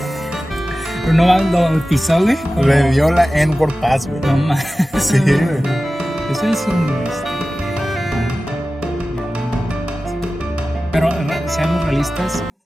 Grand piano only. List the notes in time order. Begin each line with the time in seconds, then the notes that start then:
Already playing: D3 D4
0.15 A3 A4
0.51 F3 F4
0.85 A3 A4
1.21 E3 E4
1.57 C#4 C#5
1.92 G3 G4
2.28 E3 E4
2.63 C3 C4
2.81 C3 C4
2.99 A3 A4
3.35 F3 F4
3.70 A3 A4
4.06 D3 D4
4.23 G3 B3 D4
4.94 G3 B3 D4
5.29 G3 B3 D4
5.64 D3 D4 D5
5.99 F3 D4 D5
6.35 D4 D5 D6
6.52 A3 A4 A5
6.88 D4 D5 D6
7.23 F3 F4 F5
7.60 D4 D5 D6
7.94 F3 F4 F5
8.12 G3 G4 G5
8.48 D3 D4 D5
8.82 F3 F4 F5
9.17 D4 D5 D6
9.35 A3 A4 A5
9.70 D4 D5 D6
10.05 F3 F4 F5
10.40 D4 D5 D6
10.75 F3 F4 F5
10.93 G3 G4 G5
11.29 D3 D4 D5
11.64 F3 D4 D5
11.99 D4 D5 D6
12.17 A3 A4 A5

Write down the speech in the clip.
No lo bautizó, güey. como- Le dio la N-word pass, güey. No más. Sí, güey. Eso es un este, elogio. Ujú. Y yo la en Wood Pass. Pero seamos realistas,